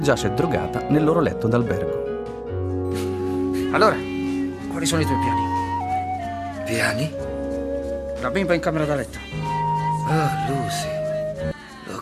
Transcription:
Already playing: C#2 F#3 G#3 F4 C#5 D#5 F#5 G#5
0.02 B3
0.17 B1 F#4 D#5 F#5
0.37 B3 F5 G#5
0.54 A#3 D#5 F#5
0.74 B3 C#5 F5
0.91 F#3 G#4 B4 D#5
1.12 G#3
1.30 F#3 A#4
1.50 B3
1.66 F#3 G#4 A#4 C#5
1.87 B3 F#4 A#4
2.06 A#3 G#4 B4
2.28 B3
2.46 F#2 F#4 A#4
2.69 C#4
2.91 G#3
3.12 C#4
3.33 F#3
3.54 G#3
3.75 F#3
3.96 C#4
4.17 F#3
4.38 C#4
4.60 G#3
4.83 C#4
4.92 F#2 G#3
4.96 C#4 F4
5.01 A#4 A#5
5.81 F#5
6.18 F5
6.55 D#5
7.12 C#5
7.18 C#2 B3
7.22 D#4 F4
7.27 A#4
9.31 G#1 A#3
9.36 D#4 G4
9.41 C5 A#5
10.10 G5
10.47 F5
10.82 D#5
11.36 C#5
11.41 D#2 A#3
11.46 F4 G4

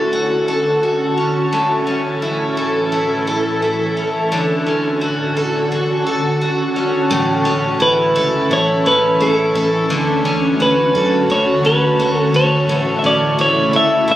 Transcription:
Already playing: D2 D3 C#4 F#4 A4
0.13 F#4
0.48 A4
0.83 F#4
1.18 C#4
1.53 A2 E3 A4
1.87 C#4
2.22 E4
2.57 A4
2.92 E4
3.27 A4
3.62 E4
3.97 C#4
4.32 D2 D3 F#4
4.66 C#4
5.01 F#4
5.37 A4
5.72 F#4
6.07 A4
6.41 F#4
6.76 C#4
7.11 A1 A2 E3 A3 C#4
7.45 A1 C#4
7.80 A1 E4 B4
8.15 C#2 A4
8.50 A1 E4 C#5
8.85 A1 C#4 B4
9.20 A1 E4 A4
9.55 A1 A4
9.90 D2 D3 F#4
10.25 D2 C#4
10.60 D2 F#4 B4
10.94 F#2 A4
11.29 D2 F#4 C#5
11.64 D2 C#4 B4
11.99 D2 F#4
12.19 A4
12.33 D2 A4 C#5
12.68 A1 A2 C#3 E4
12.99 E5
13.03 A1 C#4 D5
13.38 A1 E4 C#5
13.73 C#2 A4 E5
14.08 A1 E4 E5

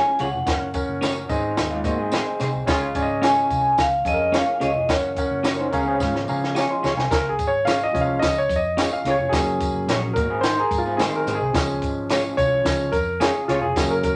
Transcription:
Already playing: C#4 G#4 G#5
0.19 C#2 C#4 F4 G#4 C#5 F#5, closed hi-hat, tambourine
0.35 F1
0.46 C#4 A#4 F#5, kick, snare, closed hi-hat, tambourine
0.74 C#4 A#4 F#5, kick, closed hi-hat, tambourine
0.89 F#1
1.01 C#4 F#4 A#4 C#5, snare, closed hi-hat, tambourine
1.29 G#1 G#2 C4 G#4 D#5, kick, closed hi-hat, tambourine
1.57 D#2, snare, closed hi-hat, tambourine
1.70 G#3 F4
1.84 G#2 A#3 C4 F#4 G#4 D#5, kick, closed hi-hat, tambourine
1.98 C4 G#4
2.12 C4 D#4 G#4 C5, snare, closed hi-hat, tambourine
2.40 C3 C4 D#4 G#4 C5, snare, closed hi-hat, tambourine
2.54 C2
2.66 C#2 C#3 G#3 C#4 F4 G#4 F5, kick, snare, closed hi-hat, tambourine
2.95 G#1 C#4 G#4 D5, kick, closed hi-hat, tambourine
3.02 D#5
3.22 C#4 F4 G#4 C#5 G#5, snare, closed hi-hat, tambourine
3.50 C2, kick, closed hi-hat, tambourine
3.78 C#2 F5, kick, snare, closed hi-hat, tambourine
4.05 F2 C#4 G#4 A4 D#5, kick, closed hi-hat, tambourine
4.13 A#4
4.32 C#4 F4 G#4 C#5 F5, snare, closed hi-hat, tambourine
4.60 C#2 C#4 F4 G#4 C#5 D#5, closed hi-hat, tambourine
4.76 F1
4.89 F#1 C#4 A#4 C#5 F#5, kick, snare, closed hi-hat, tambourine
5.16 C#4 A#4 F#5, kick, closed hi-hat, tambourine
5.31 F#1
5.43 C#4 F#4 A#4 C#5, snare, closed hi-hat, tambourine
5.59 D#4 C5
5.71 C#2 C#3 C#4 G#4 A#4 F5, kick, closed hi-hat, tambourine
5.86 C4 G#4
6.00 G#1 G#3 F4, kick, snare, tambourine
6.13 F3 C#4, snare
6.28 C#3 C#4 G#4 F5 A#5, tambourine
6.44 snare
6.55 C#4 F4 G#4 C#5 G#5 A#5, snare, tambourine
6.71 D#5 C6
6.83 C#2 C#4 F4 G#4 C#5 F5 C#6, snare, tambourine
6.97 C2 C5 G#5, snare
7.11 C#2 A#4, kick, snare, closed hi-hat, tambourine
7.29 G#4
7.38 G#1, kick, closed hi-hat, tambourine
7.47 C#5
7.65 C#4 F4 G#4 C#5 F5, snare, closed hi-hat, tambourine
7.83 D#5
7.93 C2 F3 G#3 C#4, kick, closed hi-hat, tambourine
8.01 F5
8.19 C#2 D#5, kick, snare, closed hi-hat, tambourine
8.38 C#5
8.49 F2, kick, closed hi-hat, tambourine
8.56 D#5
8.77 C#4 F4 G#4 C#5, snare, closed hi-hat, tambourine
8.93 F5
9.05 C#2 C#4 F4 G#4 C#5, snare, closed hi-hat, tambourine
9.10 C#5
9.19 F1
9.29 F#1 F#3 A#3 C#4 G#4, kick, closed hi-hat, tambourine
9.34 snare
9.60 kick, closed hi-hat, tambourine
9.74 F#1
9.87 A#1 C#4 F#4 A#4 C#5, snare, closed hi-hat, tambourine
10.13 G#1 A#3 F#4 A#4, kick, closed hi-hat, tambourine
10.30 C4 G#4
10.41 D#4 C5, snare, closed hi-hat, tambourine
10.58 G#4 A#4
10.71 G#2, kick, closed hi-hat, tambourine
10.78 F4
10.86 C4 G#4
10.97 D#3 G#3 C4 D#4 G#4, snare, closed hi-hat, tambourine
11.01 C5
11.16 A#4
11.27 G#1 C4 D#4 G#4 C5, closed hi-hat, tambourine
11.35 G#4
11.41 C2
11.53 C#2 F3 G#3 C#4, kick, snare, closed hi-hat, tambourine
11.82 G#1, kick, closed hi-hat, tambourine
12.09 C#4 F4 G#4 C#5, snare, closed hi-hat, tambourine
12.37 C2 C#5, kick, closed hi-hat, tambourine
12.64 C#2 F3 G#3 C#4, kick, snare, closed hi-hat, tambourine
12.92 F2 A#4, kick, closed hi-hat, tambourine
13.20 C#4 F4 G#4 C#5, snare, closed hi-hat, tambourine
13.45 C#2 F4 G#4, closed hi-hat, tambourine
13.49 C#4 F4 G#4 C#5, snare
13.61 F1 G#4
13.76 F#1 F#3 A#3 C#4, kick, snare, closed hi-hat, tambourine
13.90 A#4
14.03 A#4, kick, closed hi-hat, tambourine

